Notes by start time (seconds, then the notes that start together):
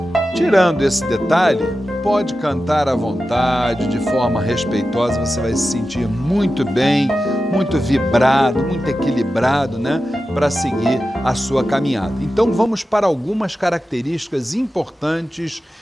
Already playing: F2
0.15 E5
0.32 F3 G3 A3 E4
0.58 D5
0.76 C2
1.02 C5
1.19 F3 G3 A3 E4
1.45 A4
1.60 C2 A#4
1.88 C5
2.05 A#3 C4 D#4
2.49 F2
2.93 F3 A3 C#4 D#4
3.20 F5
3.35 A#1 G5
3.63 F5
3.79 G#3 A#3 C4 C#4 D#4
4.07 D#5
4.23 F1
4.51 C5
4.66 G#3 A#3 C4 C#4 D#4
4.94 F5
5.09 D#2 D#5
5.37 C#5
5.51 G3 C4 C#4 D#4 F4
5.95 A#1
6.38 G3 C4 C#4 D#4 F4
6.67 F5
6.82 G#2 G5
7.09 D#5
7.25 G#3 A#3 C4 F4 G4
7.53 D5
7.68 D#2 G3
7.97 C5
8.11 G#3 A#3 C4 F4 G4
8.40 G#4
8.55 C2 E3 A#4
8.84 C5
8.99 A#3 C4 D4 E4
9.41 G1
9.84 A#3 C4 D4 E4
10.14 F5
10.28 F2
10.56 G5
10.71 G3 A3 E4 F4
10.86 E5
11.00 G5
11.15 C2 F5
11.57 G3 A3 E4 F4
12.02 C2
12.44 G3 A3 E4 F4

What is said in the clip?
Tirando esse detalhe, pode cantar à vontade, de forma respeitosa, você vai se sentir muito bem, muito vibrado, muito equilibrado, né? Para seguir a sua caminhada. Então vamos para algumas características importantes